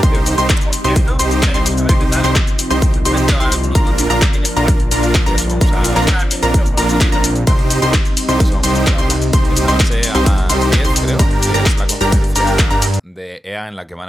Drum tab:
RD |----------------|----------------|----------------|----------------|
HH |xxoxxxoxxxoxxxox|xxoxxxoxxxoxxxox|xxoxxxoxxxoxxxox|xxoxxxoxxxoxxxox|
SH |x-xxxxxxx-xxxxxx|x-xxxxxxx-xxxxxx|x-xxxxxxx-xxxxxx|x-xxxxxxxxxxxxxx|
CP |----x-------x---|---xx-------x---|----x-------x---|---xx-------x---|
BD |o---o---o---o---|o---o---o---o---|o---o---o---o---|o---o---o---o---|

RD |x-x-x-x-x-x-x-x-|x-x-x-x-x-x-x-x-|x-x-x-x-x-x-x-x-|
HH |xxoxxxoxxxoxxxox|xxoxxxoxxxoxxxox|xxoxxxoxxxoxxxox|
SH |x-xxxxxxx-xxxxxx|x-xxxxxxx-xxxxxx|x-xxxxxxx-xxxxxx|
CP |----x-------x---|---xx-------x---|----x-------x---|
BD |o---o---o---o---|o---o---o---o---|o---o---o---o---|